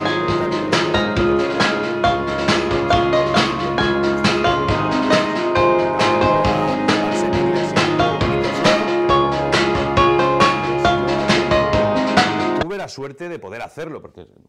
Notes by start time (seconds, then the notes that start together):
Already playing: G#1 G#2 C3 F#3 G#3 C4 D#4 C5 D#5
0.05 G#3 C4 D#4 F4 G#4 G#5 D#6, snare
0.28 G#1 F4, kick, snare
0.38 G#3 C4 D#4 G#4
0.50 D#4, snare
0.60 G#3 C4 D#4 G#4
0.71 G#2 D#3 G#3 C4 D#4 F4 G#4, snare, clap, tambourine
0.93 G#2 G#3 C4 D#4 G#4 A#5 F6, kick, snare
1.04 G#3 C4 D#4 G#4
1.15 C#2 C#3 F3 G#3 C#4 F4 G#4 C#5, kick, snare
1.38 G#3 C#4 F4 G#4, snare
1.49 C#4 F4 G#4, snare
1.59 C#3 G#3 C#4 D#4 F4 G#4 G#5 F6, snare, clap, tambourine
1.82 G#3 C#4 F4 G#4, snare
2.04 C#2 F4 F5 C#6, kick, snare
2.15 C#4 F4 G#4
2.27 D#4, snare
2.38 snare
2.48 C#3 G#3 C#4 F4 G#4, snare, clap, tambourine
2.70 C#2 G#3 C#4 F4 G#4, kick, snare
2.81 C#4 F4 G#4
2.90 C#2 C#3 G#3 C#4 F4 G#4 F5 C#6, kick, snare
3.13 G#3 C#4 F4 D#5 C6, snare
3.17 G#4
3.24 C#4 F4 G#4, snare
3.34 C#3 G#3 C#4 D#4 F4 F5 C#6, snare, clap, tambourine
3.38 G#4
3.58 G#3 C#4 F4 G#4, snare
3.78 C#2 F4 G#5 F6, kick, snare
3.90 C#4 F4 G#4
4.03 D#4, snare
4.12 C#4 F4 G#4
4.24 C#3 G#3 C#4 F4 G#4, snare, clap, tambourine
4.44 C#2 G#3 C#4 F4 F5 C6, kick, snare
4.49 G#4
4.57 C#4 F4 G#4
4.67 G#1 G#2 C3 D#3 G#3 C4 D#4 G#4 C5 D#5, kick, snare
4.90 G#3 C4 D#4 G#4, snare
5.02 G#3 C4 D#4 G#4, snare
5.10 G#2 D#3 G#3 D#4 D#5 C6, snare, clap, tambourine
5.14 C4 D#4 G#4
5.35 G#3 C4 D#4 F4 G#4, snare
5.55 G#1 F4 C5 G#5, kick, snare
5.67 G#3 C4 D#4 G#4
5.78 D#4, snare
5.99 G#2 D#3 G#3 C4 D#4 F4 G#4 C5 G#5, snare, clap, tambourine
6.21 G#1 G#3 C4 D#4 C5 G#5, kick, snare
6.26 G#4
6.33 G#3 C4 D#4 G#4
6.43 G#1 G#2 D#3 F#3 G#3 C4 D#4 G#4, kick, snare
6.66 G#3 C4 D#4 G#4, snare
6.77 G#3 C4 D#4 G#4
6.88 G#2 D#3 G#3 C4 D#4 G#4, snare, clap, tambourine
7.10 G#3 C4 D#4 F4 G#4, snare
7.33 G#1 F4, kick, snare
7.43 G#3 C4 D#4 G#4
7.55 D#4, snare
7.65 G#3 C4 D#4 G#4
7.76 G#2 D#3 G#3 C4 D#4 F4 G#4 G#5, snare, clap, tambourine
7.98 G#1 G#3 C4 D#4 G#4 F5 C#6, kick, snare
8.09 G#3 C4 D#4 G#4
8.19 C#2 C#3 F3 G#3 C#4 F4 G#4 C#5, kick, snare
8.41 G#3 C#4 F4 G#4, snare
8.52 C#4 F4 G#4, snare
8.64 C#3 G#3 C#4 D#4 F4 G#4 D#5 G#5, snare, clap, tambourine
8.85 G#3 C#4 F4 G#4, snare
9.09 C#2 F4 C#5 G#5, kick, snare
9.19 C#4 F4 G#4
9.31 D#4, snare
9.42 C#4 F4 G#4
9.52 C#3 G#3 C#4 F4 G#4, snare, clap, tambourine
9.74 C#2 G#3 C#4 F4 G#4, kick, snare
9.85 C#4 F4 G#4
9.96 C#2 C#3 G#3 C#4 F4 G#4 C#5 G#5, kick, snare
10.18 G#3 C#4 F4 G#4 C5 G#5, snare
10.29 C#4 F4 G#4
10.40 C#3 G#3 C#4 D#4 F4 G#4 C#5 G#5, snare, clap, tambourine
10.62 G#3 C#4 F4 G#4, snare
10.85 C#2 F4 F5 C#6, kick, snare
10.95 C#4 F4 G#4
11.06 D#4, snare
11.18 snare
11.29 C#3 G#3 C#4 F4 G#4, snare, clap, tambourine
11.40 C#4 F4 G#4
11.50 C#2 G#3 C#4 F4 G#4 D#5 C6, kick, snare
11.62 C#4 F4 G#4
11.71 G#1 G#2 C3 D#3 G#3 C4 D#4 G#4 C5 D#5, kick, snare
11.94 G#3 C4 D#4 G#4, snare
12.06 G#3 C4 D#4 G#4, snare
12.17 G#2 D#3 G#3 C4 D#4 G#4 F#5 D#6, snare, clap, tambourine
12.38 G#3 C4 D#4 F4 G#4, snare